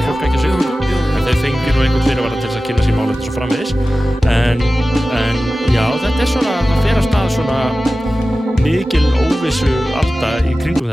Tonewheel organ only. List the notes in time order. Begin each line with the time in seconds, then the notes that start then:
Already playing: C4 G4 B4
4.22 B3 C4 A4
10.02 C4 F4 E5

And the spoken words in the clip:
já, fólk ekki að jú, siglingu jú, jú. en þeir fengi nú einhvern fyrirvara til þess að kynna sér málefni svo framvegis. En, en já, þetta er svona það fer að stað svona mikil óvissu alda í kringum